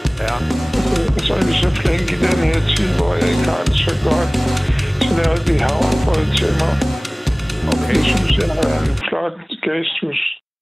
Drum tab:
RD |x-x-x---x---x---x---x---x---x-x-|x-x-x---x---x---x---x---xxxxx---|x-x-x---x---x---x---x---x---x-x-|x-x-x---x---x---x---x---x---x---|
SD |--------o---o-o---------o-------|------o-o---------------oooo----|--------o---o-o---------o-------|------o-o---------------o-------|
BD |o-----------------o---------o---|o---------o---------o-----------|o-----------------o---------o---|o---------o---------------------|

RD |x-x-x---x---x---x---x---x---x-x-|
SD |--------o---o-o---------o-------|
BD |o-----------------o---------o---|